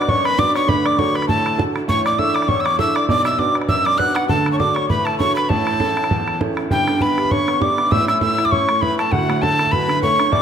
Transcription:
Already playing: B1 D6
0.02 bodhran
0.08 F#2 C#5 C#6, bodhran
0.17 bodhran
0.25 B4 B5, bodhran
0.38 D4 F#4 B4 D5 D6, bodhran
0.55 C#5 C#6, bodhran
0.67 D2 D3 B4 B5, bodhran
0.85 D5 D6, bodhran
0.92 bodhran
0.98 D4 F#4 A4 C#5 C#6, bodhran
1.08 bodhran
1.14 B4 B5, bodhran
1.22 bodhran
1.28 A2 A4 A5, bodhran
1.38 bodhran
1.46 bodhran
1.57 D4 F#4 A4, bodhran
1.76 bodhran
1.88 A1 A2 C#5 C#6, bodhran
2.05 D5 D6, bodhran
2.12 bodhran
2.18 D4 E4 A4 E5 E6, bodhran
2.27 bodhran
2.35 D5 D6, bodhran
2.42 bodhran
2.48 E2 C#5 C#6, bodhran
2.58 E6, bodhran
2.65 D6, bodhran
2.78 D4 E4 A4 E5 E6, bodhran
2.95 D5 D6, bodhran
3.09 B1 B2 D5 D6, bodhran
3.25 E5 E6, bodhran
3.32 bodhran
3.38 D4 F#4 B4 D5 D6, bodhran
3.47 bodhran
3.55 bodhran
3.62 bodhran
3.69 F#2 E5 E6, bodhran
3.78 bodhran
3.85 D5 D6, bodhran
3.98 D4 F#4 B4 F#5 F#6, bodhran
4.15 F#4 F#5, bodhran
4.29 D2 D3 A4 A5, bodhran
4.46 bodhran
4.52 C#5 C#6, bodhran
4.59 D4 F#4 A4 D5 D6, bodhran
4.68 bodhran
4.75 C#5 C#6, bodhran
4.89 A2 B4 B5, bodhran
4.99 bodhran
5.05 A4 A5, bodhran
5.19 D4 F#4 A4 C#5 C#6, bodhran
5.35 B4 B5, bodhran
5.49 A1 A2 A4 A5, bodhran
5.67 bodhran
5.74 bodhran
5.80 C#4 E4 A4, bodhran
5.89 bodhran
5.97 bodhran
6.04 bodhran
6.11 E2, bodhran
6.20 bodhran
6.28 bodhran
6.40 C#4 E4 A4, bodhran
6.57 bodhran
6.71 G1 G2 G4 G5, bodhran
6.87 D3, bodhran
7.01 B3 B4 B5, bodhran
7.18 G4, bodhran
7.25 bodhran
7.31 D4 C#5 C#6, bodhran
7.47 B3, bodhran
7.60 G4 D5 D6, bodhran
7.78 B3, bodhran
7.91 A1 A2 E5 E6, bodhran
8.08 E3 E5 E6, bodhran
8.21 A3 E5 E6, bodhran
8.38 E4, bodhran
8.45 D6, bodhran
8.51 C#4 C#5 C#6, bodhran
8.69 A3, bodhran
8.81 E4 B4 B5, bodhran
8.99 A3 A4 A5, bodhran
9.12 D1 D2 F#4 F#5, bodhran
9.29 A2, bodhran
9.42 D3 A4 A5, bodhran
9.59 A3, bodhran
9.66 bodhran
9.72 F#3 B4 B5, bodhran
9.88 D3, bodhran
10.02 A3 C#5 C#6, bodhran
10.19 D3, bodhran
10.32 G1 G2 D5 D6, bodhran

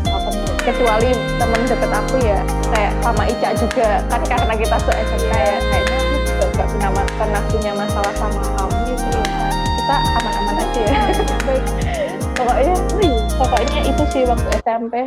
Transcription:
0.04 D#1 D#3 G3 A#3 C4 F4 F5 G5, kick, closed hi-hat, cabasa
0.20 cabasa
0.32 D#5, cabasa
0.43 D#3 G3 A#3, kick, closed hi-hat, cabasa
0.48 C4 G4
0.59 C5, finger snap, closed hi-hat, cabasa
0.74 cabasa
0.87 C5, cabasa
1.00 kick, closed hi-hat, cabasa
1.13 closed hi-hat, cabasa
1.28 D#1, cabasa
1.39 D#3 G3 A#3 C4 G4, kick, cabasa
1.55 finger snap, closed hi-hat, cabasa
1.67 closed hi-hat, cabasa
1.82 cabasa
1.93 D#3 G3 A#3 C4 F4, cabasa
2.08 closed hi-hat, cabasa
2.20 G#1 D#3 G#3 A#3 C4 G4 A#4 C5, kick, closed hi-hat, cabasa
2.36 cabasa
2.49 cabasa, low woodblock
2.60 D#3 G#3 A#3, closed hi-hat, cabasa
2.65 C4 G#4
2.75 finger snap, closed hi-hat, cabasa
2.90 cabasa
3.03 D#5, cabasa, low woodblock
3.17 kick, closed hi-hat, cabasa
3.29 closed hi-hat, cabasa
3.44 cabasa
3.55 D#3 G#3 A#3 C4 G#4, kick, cabasa
3.71 finger snap, closed hi-hat, cabasa
3.84 G#1, closed hi-hat, cabasa
3.98 cabasa
4.09 D#3 G#3 A#3 C4 G4, cabasa
4.25 closed hi-hat, cabasa
4.36 A#1 G#3 A#3 D#4 F4 G#4 A#4 D#5 F5, kick, closed hi-hat, cabasa
4.52 cabasa
4.65 D#5, cabasa
4.75 G#3 A#3 D#4, kick, closed hi-hat, cabasa
4.81 F4 C5
4.92 C5, finger snap, closed hi-hat, cabasa
5.06 cabasa
5.19 C5, cabasa
5.33 kick, closed hi-hat, cabasa
5.46 closed hi-hat, cabasa
5.60 A#1, cabasa
5.71 G#3 A#3 D#4 F4 C5, kick, cabasa
5.87 finger snap, closed hi-hat, cabasa
5.99 closed hi-hat, cabasa
6.14 cabasa
6.25 G#3 A#3 D#4 F4 A#4, cabasa
6.42 closed hi-hat, cabasa
6.52 G#1 D#3 G#3 A#3 C4 G4 A#4 C5 A#5, kick, closed hi-hat, cabasa
6.68 cabasa
6.81 cabasa, low woodblock
6.92 D#3 G#3 A#3, kick, closed hi-hat, cabasa
6.97 C4 G#4
7.08 finger snap, closed hi-hat, cabasa
7.23 cabasa
7.35 D#5, cabasa, low woodblock
7.49 kick, closed hi-hat, cabasa
7.62 closed hi-hat, cabasa
7.77 cabasa
7.87 D#3 G#3 A#3 C4 G#4, kick, cabasa
8.04 finger snap, closed hi-hat, cabasa
8.16 G#1, closed hi-hat, cabasa
8.31 cabasa
8.41 D#3 G#3 A#3 C4 G4, cabasa
8.58 closed hi-hat, cabasa
8.68 D#1 D#3 G3 A#3 C4 F4 F5, kick, closed hi-hat, cabasa
8.72 F5
8.86 cabasa
8.98 G5, cabasa
9.07 D#3 G3 A#3
9.12 C4 G4, kick, closed hi-hat, cabasa
9.25 finger snap, closed hi-hat, cabasa
9.39 cabasa
9.51 A#5, cabasa
9.66 kick, closed hi-hat, cabasa
9.78 closed hi-hat, cabasa
9.92 D#1, cabasa
10.03 D#3 G3 A#3 C4 G4, kick, cabasa
10.20 finger snap, closed hi-hat, cabasa
10.33 closed hi-hat, cabasa
10.47 cabasa
10.57 D#3 G3 A#3 C4 F4, cabasa
10.62 G#5
10.74 closed hi-hat, cabasa
10.85 G#1 D#3 G3 G#3 A#3 C4 A#4 C5, kick, closed hi-hat, cabasa
11.01 cabasa
11.14 cabasa, low woodblock
11.25 D#3 G#3 A#3, closed hi-hat, cabasa
11.30 C4 G#4
11.40 finger snap, closed hi-hat, cabasa
11.55 cabasa
11.67 cabasa, low woodblock
11.82 kick, closed hi-hat, cabasa
11.94 closed hi-hat, cabasa
12.08 cabasa
12.20 D#3 G#3 A#3 C4 G#4, kick, cabasa
12.36 finger snap, closed hi-hat, cabasa
12.48 G#1, closed hi-hat, cabasa
12.63 cabasa
12.74 D#3 G#3 A#3 C4 G4, cabasa
12.89 closed hi-hat, cabasa
13.01 A#1 G#3 A#3 D#4 F4 G#4 A#4 F5, kick, closed hi-hat, cabasa
13.17 cabasa
13.29 D#5, cabasa
13.41 G#3 A#3 D#4, kick, closed hi-hat, cabasa
13.46 F4 C5 D5
13.57 finger snap, closed hi-hat, cabasa
13.71 cabasa
13.84 F5, cabasa
13.98 kick, closed hi-hat, cabasa
14.11 closed hi-hat, cabasa
14.25 A#1, cabasa
14.37 G#3 A#3 D#4 F4 C5, kick, cabasa
14.52 finger snap, closed hi-hat, cabasa

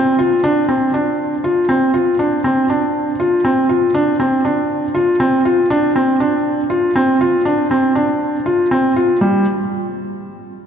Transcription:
Already playing: C4
0.19 F4
0.44 D4
0.69 C4
0.94 D4
1.44 F4
1.69 C4
1.94 F4
2.19 D4
2.44 C4
2.70 D4
3.20 F4
3.45 C4
3.69 F4
3.94 D4
4.20 C4
4.45 D4
4.95 F4
5.20 C4
5.45 F4
5.70 D4
5.96 C4
6.20 D4
6.70 F4
6.96 C4
7.21 F4
7.45 D4
7.71 C4
7.95 D4
8.46 F4
8.71 C4
8.96 F4
9.21 G3

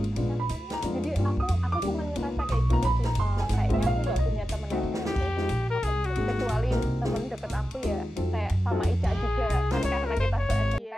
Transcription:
Already playing: G#1
0.04 ride
0.16 A#1 G#3 B3 D4 F4, ride
0.40 B5
0.49 D2, hi-hat pedal, ride
0.70 A#5, snare, ride
0.82 F2 G#3 B3 D4 F4, hi-hat pedal, ride
1.03 ride
1.16 G2 G3 A#3 D4 F4, ride
1.37 D#6, kick
1.49 F2, hi-hat pedal, ride
1.72 D6
1.82 D#2 G3 A#3 D4 G4, hi-hat pedal, ride
2.16 C#2 A#3 B3 D#4 F4, ride
2.37 D#6, kick
2.49 B1 C#6, snare, ride
2.69 A#3 B3 D#4 F4 A#5, kick, ride
2.82 A#1 B5, hi-hat pedal, ride
3.03 A#5, snare, ride
3.15 F#1, ride
3.20 C6
3.37 G#5, snare
3.49 G#1, snare, hi-hat pedal, ride
3.54 F#5
3.69 G#3 A#3 C4 F4, kick, ride
3.74 E5
3.82 A#1, hi-hat pedal, ride
3.87 F5
4.04 C#5, ride
4.15 C2 D#5, ride
4.26 A1
4.38 F1
4.49 C#2, hi-hat pedal, ride
4.70 A3 C4 D#4 F#4, ride
4.83 D#2
4.94 snare
5.05 G4, snare
5.16 F2, kick, crash
5.36 G#3 C4 D#4 F4 G4, snare
5.49 A#1, hi-hat pedal, ride
5.70 A#4
5.82 C2 G#4, hi-hat pedal, ride
6.04 F#4, ride
6.16 G#1 A#3 C4 D#4 F#4 G#4, ride
6.27 snare
6.38 snare
6.49 A#1, hi-hat pedal, ride
6.70 A#3 C4 D#4 F#4 A#4, snare
6.82 C2, ride
7.04 G#3 C4 D#4 F4 G#4, snare
7.16 C#2, ride
7.38 ride
7.50 C2, hi-hat pedal, ride
7.71 muted upright bass stroke, ride
7.83 D#2 G#3 C4 D#4 F4 G4, hi-hat pedal, ride
8.15 F2 F#3 C4 D#4 F4 A4, ride
8.49 F#2, ride
8.70 F#3 C4 D#4 F4 A4
8.83 F2, hi-hat pedal, ride
9.04 G#4, kick, crash
9.17 A#1
9.49 C2, hi-hat pedal, ride
9.71 G#3 C4 C#4 F4 A#4 C5, snare, ride
9.83 C#2 C#5, hi-hat pedal, ride
10.07 A#4
10.16 F#1 C5, ride
10.39 C#5
10.50 G#1, hi-hat pedal, ride
10.71 ride

